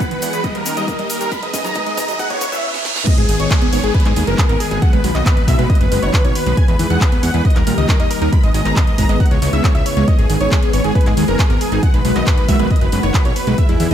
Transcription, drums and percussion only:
0.00 kick loud
0.00 closed hi-hat medium
0.00 shaker soft
0.11 closed hi-hat medium
0.22 open hi-hat loud
0.22 shaker loud
0.33 closed hi-hat medium
0.33 shaker medium
0.44 kick loud
0.44 closed hi-hat medium
0.44 shaker soft
0.55 closed hi-hat medium
0.66 open hi-hat loud
0.66 shaker loud
0.77 closed hi-hat medium
0.77 shaker medium
0.88 kick loud
0.88 closed hi-hat medium
0.88 shaker soft
0.99 closed hi-hat medium
1.10 open hi-hat loud
1.10 shaker loud
1.21 closed hi-hat medium
1.21 shaker medium
1.32 kick loud
1.32 closed hi-hat medium
1.32 shaker soft
1.43 closed hi-hat medium
1.54 kick loud
1.54 open hi-hat loud
1.54 shaker medium
1.65 closed hi-hat medium
1.65 shaker medium
1.74 kick loud
1.74 closed hi-hat medium
1.74 shaker soft
1.86 closed hi-hat medium
1.97 kick loud
1.97 open hi-hat loud
1.97 shaker medium
2.08 closed hi-hat medium
2.08 shaker medium
2.19 kick loud
2.19 closed hi-hat medium
2.19 shaker soft
2.30 kick medium
2.30 closed hi-hat medium
2.41 kick loud
2.41 open hi-hat loud
2.41 shaker medium
2.52 kick medium
2.52 closed hi-hat medium
2.52 shaker medium
2.74 snare medium
2.85 snare medium
2.96 snare medium
3.07 kick loud
3.07 closed hi-hat medium
3.07 crash loud
3.18 closed hi-hat medium
3.29 open hi-hat loud
3.40 closed hi-hat medium
3.51 kick loud
3.51 clap loud
3.51 closed hi-hat medium
3.62 closed hi-hat medium
3.73 open hi-hat loud
3.84 closed hi-hat medium
3.94 kick loud
3.94 closed hi-hat medium
4.00 closed hi-hat medium
4.05 clap soft
4.05 closed hi-hat medium
4.16 open hi-hat loud
4.27 closed hi-hat medium
4.38 kick loud
4.38 clap loud
4.38 closed hi-hat medium
4.49 closed hi-hat medium
4.60 open hi-hat loud
4.71 closed hi-hat medium
4.82 kick loud
4.82 closed hi-hat medium
4.93 closed hi-hat medium
5.04 open hi-hat loud
5.15 clap soft
5.15 closed hi-hat medium
5.26 kick loud
5.26 clap loud
5.26 closed hi-hat medium
5.37 closed hi-hat medium
5.48 kick medium
5.48 open hi-hat loud
5.59 closed hi-hat medium
5.70 kick loud
5.70 closed hi-hat soft
5.75 closed hi-hat medium
5.81 closed hi-hat medium
5.92 open hi-hat loud
6.03 closed hi-hat medium
6.13 kick loud
6.13 clap loud
6.13 closed hi-hat medium
6.25 closed hi-hat medium
6.35 open hi-hat loud
6.46 closed hi-hat medium
6.57 kick loud
6.57 closed hi-hat medium
6.68 closed hi-hat medium
6.79 open hi-hat loud
6.90 closed hi-hat medium
7.01 kick loud
7.01 clap loud
7.01 closed hi-hat medium
7.12 closed hi-hat medium
7.23 open hi-hat loud
7.34 closed hi-hat medium
7.45 kick loud
7.45 closed hi-hat soft
7.50 closed hi-hat medium
7.56 clap soft
7.56 closed hi-hat medium
7.67 open hi-hat loud
7.78 closed hi-hat medium
7.89 kick loud
7.89 clap loud
7.89 closed hi-hat medium
8.00 closed hi-hat medium
8.11 open hi-hat loud
8.22 closed hi-hat soft
8.32 kick loud
8.32 closed hi-hat medium
8.43 closed hi-hat soft
8.54 open hi-hat loud
8.65 clap soft
8.65 closed hi-hat medium
8.76 kick loud
8.76 clap loud
8.76 closed hi-hat medium
8.87 closed hi-hat medium
8.98 kick medium
8.98 open hi-hat loud
9.09 closed hi-hat medium
9.20 kick loud
9.20 closed hi-hat soft
9.26 closed hi-hat medium
9.31 closed hi-hat soft
9.42 open hi-hat loud
9.53 closed hi-hat medium
9.64 kick loud
9.64 clap loud
9.64 closed hi-hat medium
9.75 closed hi-hat medium
9.86 open hi-hat loud
9.97 closed hi-hat soft
10.08 kick loud
10.08 closed hi-hat medium
10.19 closed hi-hat medium
10.30 open hi-hat loud
10.41 closed hi-hat medium
10.52 kick loud
10.52 clap loud
10.52 closed hi-hat medium
10.63 closed hi-hat medium
10.73 open hi-hat loud
10.84 closed hi-hat medium
10.95 kick loud
10.95 closed hi-hat soft
11.01 closed hi-hat medium
11.06 clap soft
11.06 closed hi-hat soft
11.17 open hi-hat loud
11.28 closed hi-hat medium
11.39 kick loud
11.39 clap loud
11.39 closed hi-hat medium
11.50 closed hi-hat medium
11.61 open hi-hat loud
11.72 closed hi-hat medium
11.83 kick loud
11.83 closed hi-hat medium
11.94 closed hi-hat medium
12.05 open hi-hat loud
12.16 clap soft
12.16 closed hi-hat medium
12.27 kick loud
12.27 clap loud
12.27 closed hi-hat medium
12.38 closed hi-hat medium
12.48 kick medium
12.48 open hi-hat loud
12.59 closed hi-hat medium
12.70 kick loud
12.70 closed hi-hat soft
12.76 closed hi-hat medium
12.81 closed hi-hat medium
12.92 open hi-hat loud
13.03 closed hi-hat medium
13.14 kick loud
13.14 clap loud
13.14 closed hi-hat medium
13.25 closed hi-hat medium
13.36 open hi-hat loud
13.47 closed hi-hat medium
13.58 kick loud
13.58 closed hi-hat medium
13.69 closed hi-hat medium
13.80 open hi-hat loud

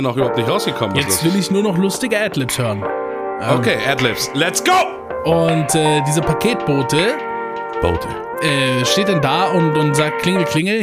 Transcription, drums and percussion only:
0.23 kick loud
0.99 finger snap loud
1.94 kick medium
2.32 kick medium
2.49 finger snap loud
2.85 kick loud
3.99 finger snap loud
4.73 kick medium
5.10 kick medium
5.32 kick medium
5.49 finger snap loud
5.69 kick medium
6.23 closed hi-hat medium
6.45 closed hi-hat soft
6.60 closed hi-hat medium
6.82 closed hi-hat soft
6.97 finger snap loud
6.97 closed hi-hat medium
7.19 closed hi-hat soft
7.56 closed hi-hat soft
7.73 closed hi-hat medium
7.95 closed hi-hat medium
8.10 closed hi-hat medium
8.48 finger snap loud
8.48 closed hi-hat medium
8.69 closed hi-hat medium
8.86 closed hi-hat medium
9.23 closed hi-hat medium
9.45 closed hi-hat soft
9.60 closed hi-hat medium
9.82 closed hi-hat soft
9.97 finger snap loud
9.97 closed hi-hat medium
10.19 closed hi-hat soft
10.56 closed hi-hat soft

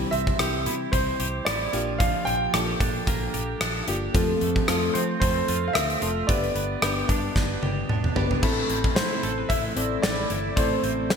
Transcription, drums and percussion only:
0.13 closed hi-hat medium
0.27 kick medium
0.39 cross-stick loud
0.39 closed hi-hat medium
0.66 closed hi-hat medium
0.93 kick medium
0.93 closed hi-hat medium
1.20 closed hi-hat medium
1.46 cross-stick loud
1.46 closed hi-hat medium
1.73 closed hi-hat medium
2.00 kick loud
2.00 closed hi-hat medium
2.27 closed hi-hat medium
2.54 cross-stick loud
2.54 closed hi-hat medium
2.80 kick medium
2.80 closed hi-hat medium
3.07 kick medium
3.07 closed hi-hat medium
3.34 closed hi-hat medium
3.61 cross-stick loud
3.61 closed hi-hat medium
3.88 closed hi-hat medium
4.15 kick loud
4.15 closed hi-hat medium
4.41 closed hi-hat medium
4.56 kick medium
4.68 cross-stick loud
4.68 closed hi-hat medium
4.95 closed hi-hat medium
5.22 kick medium
5.22 closed hi-hat medium
5.48 closed hi-hat medium
5.75 cross-stick loud
5.75 closed hi-hat medium
5.90 closed hi-hat soft
6.02 closed hi-hat medium
6.29 kick loud
6.29 closed hi-hat medium
6.44 closed hi-hat soft
6.56 closed hi-hat medium
6.82 cross-stick loud
6.82 closed hi-hat medium
7.09 kick medium
7.09 closed hi-hat medium
7.36 kick medium
7.36 snare soft
7.63 high tom medium
7.89 mid tom medium
8.04 mid tom medium
8.16 floor tom medium
8.31 floor tom medium
8.43 kick loud
8.43 crash medium
8.69 closed hi-hat medium
8.84 kick medium
8.96 snare loud
8.96 closed hi-hat medium
9.23 closed hi-hat medium
9.50 kick medium
9.50 closed hi-hat medium
9.77 closed hi-hat medium
10.03 snare loud
10.03 closed hi-hat medium
10.30 closed hi-hat medium
10.57 kick loud
10.57 closed hi-hat medium
10.84 closed hi-hat medium
11.10 snare loud
11.10 closed hi-hat medium

